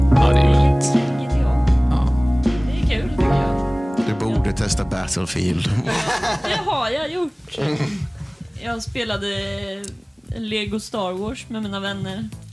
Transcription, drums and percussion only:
0, 0, Header, 1, 2, 480
1, 0, Start_track
1, 0, Key_signature, 6, "major"
1, 0, Tempo, 759494
1, 106, Time_signature, 4, 2, 24, 8
1, 7105, End_track
2, 0, Start_track
2, 0, Title_t, "Drums"
2, 102, Note_on_c, 9, 42, 80
2, 105, Note_on_c, 9, 36, 96
2, 165, Note_off_c, 9, 42, 0
2, 168, Note_off_c, 9, 36, 0
2, 339, Note_on_c, 9, 42, 46
2, 339, Note_on_c, 9, 82, 49
2, 403, Note_off_c, 9, 42, 0
2, 403, Note_off_c, 9, 82, 0
2, 587, Note_on_c, 9, 42, 59
2, 596, Note_on_c, 9, 38, 107
2, 650, Note_off_c, 9, 42, 0
2, 659, Note_off_c, 9, 38, 0
2, 819, Note_on_c, 9, 42, 45
2, 819, Note_on_c, 9, 82, 42
2, 882, Note_off_c, 9, 42, 0
2, 882, Note_off_c, 9, 82, 0
2, 1056, Note_on_c, 9, 42, 89
2, 1059, Note_on_c, 9, 36, 98
2, 1119, Note_off_c, 9, 42, 0
2, 1122, Note_off_c, 9, 36, 0
2, 1303, Note_on_c, 9, 82, 46
2, 1366, Note_off_c, 9, 82, 0
2, 1537, Note_on_c, 9, 42, 64
2, 1553, Note_on_c, 9, 38, 127
2, 1601, Note_off_c, 9, 42, 0
2, 1616, Note_off_c, 9, 38, 0
2, 1782, Note_on_c, 9, 82, 43
2, 1788, Note_on_c, 9, 36, 79
2, 1845, Note_off_c, 9, 82, 0
2, 1852, Note_off_c, 9, 36, 0
2, 2024, Note_on_c, 9, 42, 84
2, 2026, Note_on_c, 9, 36, 97
2, 2087, Note_off_c, 9, 42, 0
2, 2089, Note_off_c, 9, 36, 0
2, 2261, Note_on_c, 9, 82, 51
2, 2324, Note_off_c, 9, 82, 0
2, 2508, Note_on_c, 9, 42, 61
2, 2517, Note_on_c, 9, 38, 105
2, 2571, Note_off_c, 9, 42, 0
2, 2580, Note_off_c, 9, 38, 0
2, 2741, Note_on_c, 9, 82, 47
2, 2753, Note_on_c, 9, 36, 89
2, 2804, Note_off_c, 9, 82, 0
2, 2816, Note_off_c, 9, 36, 0
2, 2979, Note_on_c, 9, 42, 81
2, 2981, Note_on_c, 9, 36, 95
2, 3043, Note_off_c, 9, 42, 0
2, 3044, Note_off_c, 9, 36, 0
2, 3226, Note_on_c, 9, 82, 49
2, 3289, Note_off_c, 9, 82, 0
2, 3460, Note_on_c, 9, 42, 66
2, 3475, Note_on_c, 9, 38, 122
2, 3523, Note_off_c, 9, 42, 0
2, 3538, Note_off_c, 9, 38, 0
2, 3704, Note_on_c, 9, 82, 45
2, 3767, Note_off_c, 9, 82, 0
2, 3945, Note_on_c, 9, 42, 83
2, 3948, Note_on_c, 9, 36, 103
2, 4008, Note_off_c, 9, 42, 0
2, 4011, Note_off_c, 9, 36, 0
2, 4182, Note_on_c, 9, 82, 49
2, 4245, Note_off_c, 9, 82, 0
2, 4428, Note_on_c, 9, 42, 61
2, 4437, Note_on_c, 9, 38, 109
2, 4491, Note_off_c, 9, 42, 0
2, 4500, Note_off_c, 9, 38, 0
2, 4660, Note_on_c, 9, 42, 45
2, 4660, Note_on_c, 9, 82, 45
2, 4673, Note_on_c, 9, 36, 95
2, 4723, Note_off_c, 9, 42, 0
2, 4723, Note_off_c, 9, 82, 0
2, 4736, Note_off_c, 9, 36, 0
2, 4898, Note_on_c, 9, 42, 86
2, 4900, Note_on_c, 9, 36, 95
2, 4962, Note_off_c, 9, 42, 0
2, 4963, Note_off_c, 9, 36, 0
2, 5144, Note_on_c, 9, 82, 49
2, 5208, Note_off_c, 9, 82, 0
2, 5378, Note_on_c, 9, 42, 65
2, 5393, Note_on_c, 9, 38, 122
2, 5441, Note_off_c, 9, 42, 0
2, 5456, Note_off_c, 9, 38, 0
2, 5620, Note_on_c, 9, 82, 43
2, 5683, Note_off_c, 9, 82, 0
2, 7105, End_track
0, 0, End_of_file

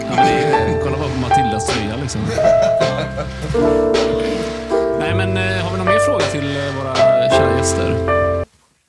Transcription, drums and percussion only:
0, 0, Header, 1, 2, 480
1, 0, Start_track
1, 0, Tempo, 1129944
1, 1192, Time_signature, 4, 2, 24, 8
1, 3584, End_track
2, 0, Start_track
2, 0, Title_t, "Drums"
2, 237, Note_on_c, 9, 25, 34
2, 715, Note_off_c, 9, 25, 0
2, 715, Note_on_c, 9, 25, 37
2, 715, Note_on_c, 9, 38, 36
2, 715, Note_on_c, 9, 44, 44
2, 758, Note_off_c, 9, 38, 0
2, 758, Note_off_c, 9, 44, 0
2, 1194, Note_off_c, 9, 25, 0
2, 1194, Note_on_c, 9, 25, 30
2, 1194, Note_on_c, 9, 38, 26
2, 1237, Note_off_c, 9, 38, 0
2, 1673, Note_off_c, 9, 25, 0
2, 1673, Note_on_c, 9, 25, 33
2, 1673, Note_on_c, 9, 38, 37
2, 1673, Note_on_c, 9, 44, 49
2, 1716, Note_off_c, 9, 38, 0
2, 1716, Note_off_c, 9, 44, 0
2, 2153, Note_off_c, 9, 25, 0
2, 2153, Note_on_c, 9, 25, 28
2, 2632, Note_off_c, 9, 25, 0
2, 2632, Note_on_c, 9, 25, 33
2, 2632, Note_on_c, 9, 38, 39
2, 2632, Note_on_c, 9, 44, 50
2, 2674, Note_off_c, 9, 38, 0
2, 2674, Note_off_c, 9, 44, 0
2, 2951, Note_on_c, 9, 38, 25
2, 2994, Note_off_c, 9, 38, 0
2, 3111, Note_off_c, 9, 25, 0
2, 3111, Note_on_c, 9, 25, 34
2, 3584, Note_off_c, 9, 25, 0
2, 3584, End_track
0, 0, End_of_file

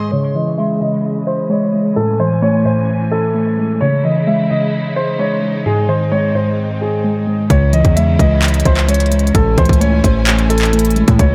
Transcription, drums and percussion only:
0, 0, Header, 1, 2, 480
1, 0, Start_track
1, 0, Key_signature, 4, "minor"
1, 0, Tempo, 461538
1, 121, Time_signature, 4, 2, 24, 8
1, 11802, End_track
2, 0, Start_track
2, 0, Title_t, "Drums"
2, 7801, Note_on_c, 9, 36, 118
2, 7801, Note_on_c, 9, 42, 79
2, 7905, Note_off_c, 9, 36, 0
2, 7905, Note_off_c, 9, 42, 0
2, 8041, Note_on_c, 9, 42, 68
2, 8145, Note_off_c, 9, 42, 0
2, 8160, Note_on_c, 9, 42, 42
2, 8161, Note_on_c, 9, 36, 96
2, 8264, Note_off_c, 9, 42, 0
2, 8265, Note_off_c, 9, 36, 0
2, 8287, Note_on_c, 9, 42, 76
2, 8391, Note_off_c, 9, 42, 0
2, 8521, Note_on_c, 9, 36, 95
2, 8528, Note_on_c, 9, 42, 81
2, 8625, Note_off_c, 9, 36, 0
2, 8632, Note_off_c, 9, 42, 0
2, 8761, Note_on_c, 9, 39, 126
2, 8761, Note_on_c, 9, 42, 61
2, 8821, Note_off_c, 9, 42, 0
2, 8821, Note_on_c, 9, 42, 64
2, 8865, Note_off_c, 9, 39, 0
2, 8881, Note_off_c, 9, 42, 0
2, 8881, Note_on_c, 9, 42, 62
2, 8941, Note_off_c, 9, 42, 0
2, 8941, Note_on_c, 9, 42, 63
2, 9000, Note_off_c, 9, 42, 0
2, 9000, Note_on_c, 9, 42, 75
2, 9001, Note_on_c, 9, 36, 92
2, 9104, Note_off_c, 9, 42, 0
2, 9105, Note_off_c, 9, 36, 0
2, 9122, Note_on_c, 9, 39, 67
2, 9226, Note_off_c, 9, 39, 0
2, 9241, Note_on_c, 9, 42, 75
2, 9301, Note_off_c, 9, 42, 0
2, 9301, Note_on_c, 9, 42, 62
2, 9362, Note_off_c, 9, 42, 0
2, 9362, Note_on_c, 9, 42, 55
2, 9422, Note_off_c, 9, 42, 0
2, 9422, Note_on_c, 9, 42, 44
2, 9481, Note_off_c, 9, 42, 0
2, 9481, Note_on_c, 9, 42, 72
2, 9561, Note_off_c, 9, 42, 0
2, 9561, Note_on_c, 9, 42, 57
2, 9641, Note_off_c, 9, 42, 0
2, 9641, Note_on_c, 9, 42, 45
2, 9721, Note_off_c, 9, 42, 0
2, 9721, Note_on_c, 9, 36, 119
2, 9721, Note_on_c, 9, 42, 80
2, 9825, Note_off_c, 9, 36, 0
2, 9825, Note_off_c, 9, 42, 0
2, 9960, Note_on_c, 9, 36, 94
2, 9961, Note_on_c, 9, 42, 58
2, 10041, Note_off_c, 9, 42, 0
2, 10041, Note_on_c, 9, 42, 62
2, 10064, Note_off_c, 9, 36, 0
2, 10081, Note_on_c, 9, 36, 98
2, 10120, Note_off_c, 9, 42, 0
2, 10120, Note_on_c, 9, 42, 59
2, 10185, Note_off_c, 9, 36, 0
2, 10206, Note_off_c, 9, 42, 0
2, 10206, Note_on_c, 9, 42, 78
2, 10310, Note_off_c, 9, 42, 0
2, 10441, Note_on_c, 9, 36, 93
2, 10446, Note_on_c, 9, 42, 83
2, 10545, Note_off_c, 9, 36, 0
2, 10550, Note_off_c, 9, 42, 0
2, 10680, Note_on_c, 9, 39, 122
2, 10680, Note_on_c, 9, 42, 71
2, 10784, Note_off_c, 9, 39, 0
2, 10784, Note_off_c, 9, 42, 0
2, 10801, Note_on_c, 9, 42, 44
2, 10905, Note_off_c, 9, 42, 0
2, 10921, Note_on_c, 9, 42, 74
2, 11001, Note_off_c, 9, 42, 0
2, 11001, Note_on_c, 9, 42, 59
2, 11041, Note_on_c, 9, 39, 70
2, 11081, Note_off_c, 9, 42, 0
2, 11081, Note_on_c, 9, 42, 46
2, 11145, Note_off_c, 9, 39, 0
2, 11161, Note_off_c, 9, 42, 0
2, 11161, Note_on_c, 9, 42, 74
2, 11221, Note_off_c, 9, 42, 0
2, 11221, Note_on_c, 9, 42, 64
2, 11281, Note_off_c, 9, 42, 0
2, 11281, Note_on_c, 9, 42, 55
2, 11341, Note_off_c, 9, 42, 0
2, 11341, Note_on_c, 9, 42, 44
2, 11401, Note_off_c, 9, 42, 0
2, 11401, Note_on_c, 9, 42, 47
2, 11505, Note_off_c, 9, 42, 0
2, 11521, Note_on_c, 9, 42, 77
2, 11522, Note_on_c, 9, 36, 90
2, 11625, Note_off_c, 9, 42, 0
2, 11626, Note_off_c, 9, 36, 0
2, 11641, Note_on_c, 9, 36, 118
2, 11641, Note_on_c, 9, 42, 78
2, 11745, Note_off_c, 9, 36, 0
2, 11745, Note_off_c, 9, 42, 0
2, 11802, End_track
0, 0, End_of_file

